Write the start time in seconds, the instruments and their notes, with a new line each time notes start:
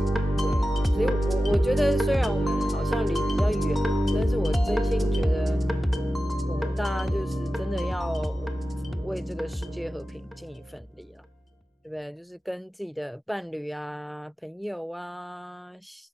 Already playing: detuned saw bass G1, felt piano G3 D4 F4 A#4, ambient pad G3 D4 G4 A#4, synth bell C6
0.07 shaker
0.16 cross-stick
0.35 felt piano G3 D4, synth bell C6, cabasa, claves, shaker
0.40 felt piano F4 A#4
0.53 kick
0.63 synth bell A#5
0.76 claves, shaker
0.85 kick, cabasa, claves, shaker
0.95 felt piano G3 D4
1.01 felt piano F4 A#4
1.08 cross-stick
1.22 shaker
1.31 cabasa, shaker
1.45 claves
1.51 felt piano G3 D4, kick
1.56 felt piano F4 A#4
1.77 cabasa, shaker
1.91 shaker
2.00 cross-stick
2.14 kick
2.20 felt piano G3 D4, cross-stick, cabasa, claves, shaker
2.25 felt piano F4 A#4
2.46 synth bell C6
2.61 synth bell C6, shaker
2.70 cabasa, shaker
2.93 cross-stick
3.07 shaker
3.15 synth bell C6, cabasa, claves, shaker
3.30 claves
3.37 felt piano G3 D4 F4 A#4, synth bell C6, kick
3.53 cabasa
3.62 cabasa, shaker
3.76 synth bell A#5, shaker
3.85 cross-stick
4.04 felt piano G3 D4, cabasa, claves, shaker
4.09 felt piano F4 A#4
4.22 kick
4.45 claves, shaker
4.54 synth bell F5, kick, cabasa, claves, shaker
4.66 felt piano G3 D4 F4, synth bell F5
4.71 felt piano A#4
4.77 cross-stick
4.91 shaker
4.99 felt piano G3 D4 F4 A#4, cabasa, shaker
5.15 claves
5.20 detuned saw bass C2, felt piano F3 D4, kick
5.24 ambient pad C4, felt piano D#4 A#4
5.46 shaker
5.61 ambient pad D5, shaker
5.70 cross-stick
5.84 kick
5.89 felt piano F3 D4, cross-stick, claves, shaker
5.94 felt piano D#4 A#4
6.15 synth bell C6
6.30 synth bell C6, shaker
6.39 shaker
6.62 cross-stick
6.76 shaker
6.85 synth bell C6, claves, shaker
6.99 claves
7.06 felt piano F3 D4 D#4, kick
7.11 felt piano A#4
7.31 shaker
7.46 shaker
7.54 cross-stick
7.74 felt piano F3 D4
7.78 felt piano D#4 A#4, synth bell C6, claves, shaker
7.91 kick
8.00 synth bell A#5
8.15 claves, shaker
8.23 kick, claves, shaker
8.34 felt piano F3 D4
8.40 felt piano D#4 A#4
8.47 cross-stick
8.61 shaker
8.70 shaker
8.85 ambient pad C5, claves
8.89 felt piano F3 D4, kick
8.95 felt piano D#4 A#4
9.16 shaker
9.31 shaker
9.39 cross-stick
9.53 kick
9.58 felt piano F3 D4, cross-stick, claves, shaker
9.64 felt piano D#4 A#4
9.85 ambient pad F5
10.00 shaker
10.09 shaker
10.31 cross-stick
10.46 shaker
10.55 claves, shaker
10.69 claves
10.76 felt piano F3 D4 D#4, kick
10.80 felt piano A#4
11.01 shaker
11.15 shaker
11.24 cross-stick
11.43 felt piano F3 D4, claves, shaker
11.48 felt piano D#4 A#4
11.61 kick
11.84 claves, shaker
11.93 kick, claves, shaker
12.03 felt piano F3 D4
12.09 felt piano D#4 A#4
12.16 cross-stick
12.31 shaker
12.39 shaker
12.53 claves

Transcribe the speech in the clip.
对啊，所以我，我我觉得虽然我们好像离比较远了，但是我真心觉得，我们大家就是真的要为这个世界和平尽一份力了，对不对？就是跟自己的伴侣啊、朋友啊、